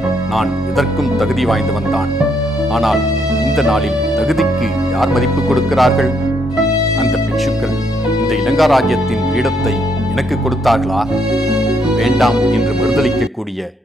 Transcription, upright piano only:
X:1
M:3/4
L:1/16
Q:1/4=82
K:A
V:1 name="Upright piano"
c4 B4 c2 c2 | d4 e4 d4 | c4 B4 c2 z2 | e4 c4 B4 |
A8- A2 z2 | z12 |]
V:2 name="Upright piano"
F,,2 C2 C,2 A,2 C,2 C2 | D,,2 E2 A,,2 A,2 A,,2 E2 | F,,2 C2 C,2 A,2 C,2 C2 | A,,2 C2 E,2 A,2 E,2 C2 |
F,,2 C2 C,2 A,2 C,2 C2 | A,,, [CF] A, [CF] E,, [CF] A, [CF]2 [CF] E,, [CF] |]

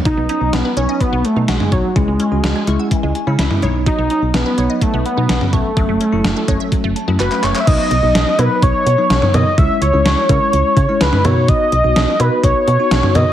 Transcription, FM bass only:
X:1
M:4/4
L:1/16
Q:1/4=126
K:Bmix
V:1 name="FM bass" clef=bass
B,,, B,,, z B,,, B,,, z B,,, z2 B,,, z B,, B,,, z B,,, z | C,, C,, z C,, C,, z C,, z2 C,, z C, C,, z B,,,2- | B,,, B,,, z B,,, B,,, z B,,, z2 B,,, z B,, B,,, z B,,, z | F,,, F,,, z F,,, F,,, z F,,, z2 F,,, z F,, F,,, z F,,, z |
B,,, z B,,, B,,, B,,, z B,, z B,,, z B,, z B,,, z B,, z | C,, z C,, C,, C,, z C, z C,, z C, z C,, z B,,2- | B,, z B,,, B,,, B,,, z B,, z B,,, z B,, z B,,, z B,, z |]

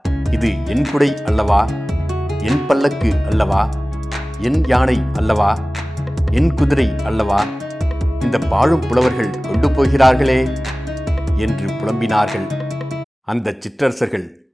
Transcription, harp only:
X:1
M:4/4
L:1/16
Q:1/4=147
K:C#m
V:1 name="Harp" clef=bass
[C,G,E]2 z [C,G,E]2 z [C,G,E]4- [C,G,E] z4 z | [C,G,E]2 z [C,G,E]2 z [C,G,E]2 z2 [C,G,E]4 z2 | [C,G,E]2 z [C,G,E]2 z [G,CE]4- [G,CE] z4 z | [C,G,E]2 z [C,G,E]2 z [C,G,E]2 z2 [C,G,E]4 z2 |
[C,G,E]2 z [C,G,E]2 z [C,G,E]4- [C,G,E] z4 z | [C,G,E]2 z [C,G,E]2 z [C,G,E]2 z2 [C,G,E]4 z2 | [C,G,E]2 z [C,G,E]2 z [G,CE]4- [G,CE] z4 z | [C,G,E]2 z [C,G,E]2 z [C,G,E]2 z2 [C,G,E]4 z2 |]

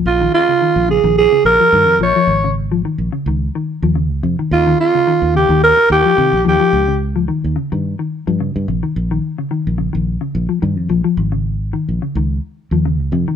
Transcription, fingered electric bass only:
X:1
M:4/4
L:1/16
Q:"Swing 16ths" 1/4=108
K:Bbdor
V:1 name="Fingered electric bass" clef=bass
B,,,2 z3 B,,,2 B,,,2 z B,,, z G,, F,, B,,, z | A,,,4- A,,, B,,, z D,,2 z2 E,,2 D,, F,, z | E,,2 z3 E,,2 E,,2 z E,, z C, B,,, E,, z | D,,4- D,, E,, z G,,2 z2 G,,2 G,, B,,, z |
B,,,2 z3 B,,,2 B,,,2 z B,,, z G,, F,, B,,, z | A,,,4- A,,, B,,, z D,,2 z2 E,,2 D,, F,, z |]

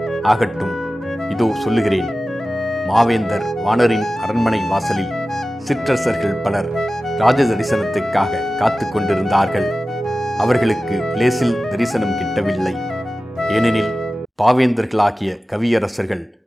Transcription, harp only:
X:1
M:2/4
L:1/8
Q:"Swing" 1/4=126
K:E
V:1 name="Harp"
E,, [A,B,C] E,, [A,B,C] | F,, [F,A,C] C,, [F,A,C] | B,, [F,B,D] F,, [F,B,D] | E,, [G,B,E] B,, [G,B,E] |
A,, [A,CE] E,, [A,CE] | B,, [A,B,D] F,, [A,B,D] | E,, [G,B,E] B,, [G,B,E] | E,, [G,B,E] B,, [G,B,E] |
F,, [A,CF] C,, [A,CF] | E,, [G,B,E] B,, [G,B,E] | B,, [G,B,D] F,, [G,B,D] | E,, [G,B,E] B,, [G,B,E] |
A,, [A,CE] E,, [A,CE] | B,, [F,B,D] F,, [F,B,D] | E,, [G,B,E] B,, [G,B,E] |]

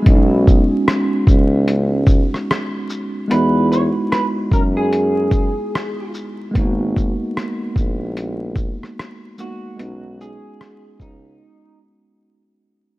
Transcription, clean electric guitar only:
X:1
M:4/4
L:1/16
Q:"Swing 16ths" 1/4=74
K:B
V:1 name="Clean electric guitar"
z16 | B2 c2 B2 A G6- G z2 | z12 z2 F2- | F2 G4 D4 z6 |]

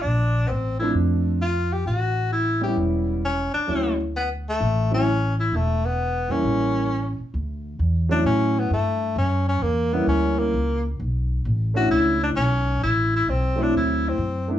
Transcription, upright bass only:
X:1
M:4/4
L:1/8
Q:"Swing" 1/4=131
K:D
V:1 name="Upright bass" clef=bass
_B,,,2 A,,,2 =F,,4 | A,,,4 E,,,3 z | D,,4 A,,,4 | E,,,3 E,, A,,,3 z |
D,,2 E,,2 A,,2 G,,2 | F,,2 E,,2 D,,2 C,,2 | B,,,2 A,,,2 C,,2 B,,,2 | A,,,2 B,,,2 D,,2 F,,2 |]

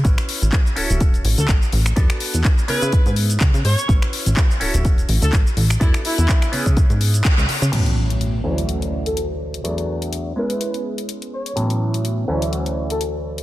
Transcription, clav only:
X:1
M:4/4
L:1/8
Q:"Swing 16ths" 1/4=125
K:A
V:1 name="Clav"
[CEFB]3 [CEFA]4- [CEFA] | [B,DFA]3 [B,CEG]4- [B,CEG] | [CEFB]3 [CEFA]4- [CEFA] | [B,DFA]3 [B,CEG]4- [B,CEG] |
[A,,E,F,B,C]3 [D,,E,F,A,C]4- [D,,E,F,A,C] | [E,,F,A,B,D]3 [G,B,CE]4- [G,B,CE] | [A,,E,F,B,C]3 [D,,E,F,A,C]4- [D,,E,F,A,C] |]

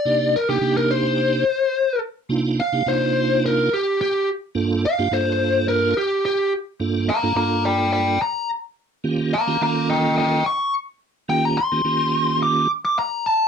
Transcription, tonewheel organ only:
X:1
M:4/4
L:1/16
Q:"Swing 16ths" 1/4=107
K:Gm
V:1 name="Tonewheel organ"
[C,B,DEG]2 z [C,B,DEG] [C,B,DEG]6 z6 | [C,B,DEF]2 z [C,B,DEG] [C,B,DEF]6 z6 | [G,,B,DFA]2 z [G,,B,DFG] [G,,B,DFA]6 z6 | [G,,B,DFA]2 z [G,,B,DFA] [G,,B,DFA]6 z6 |
[E,B,_DFG]2 z [E,B,DFG] [E,B,DFA]6 z6 | [E,B,_DFG]2 z [E,B,DFG] [E,B,DFG]6 z6 |]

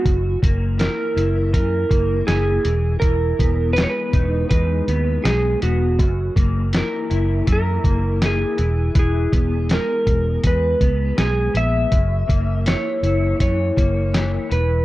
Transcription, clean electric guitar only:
X:1
M:4/4
L:1/8
Q:1/4=81
K:F#mix
V:1 name="Clean electric guitar" clef=bass
F,, A, E, E E, A, E, E, | E, B, G, D G, B, G, B, | F,, A, E, E E, A, E, E, | E, B, G,2 G, B, G, B, |
F,, A, E, E E, A, E, E, |]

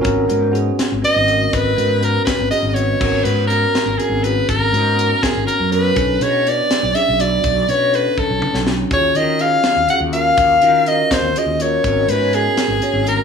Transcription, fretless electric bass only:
X:1
M:6/8
L:1/16
Q:3/8=82
K:G#m
V:1 name="Fretless electric bass" clef=bass
G,,,2 G,,4 z G,,, z G,,,3 | G,,,2 G,,4 z G,,, z G,,,3 | G,,,2 G,,4 z G,,, z G,,,3 | G,,,2 G,,4 z G,,, z F,,3 |
B,,,2 B,,4 z B,,, z B,,,3 | B,,,2 B,,4 z B,,, z B,,,3 | D,,2 D,4 z D,, z D,,3 | D,,2 D,4 z D,, z D,,3 |
G,,,2 G,,4 z G,,, z G,,,3 |]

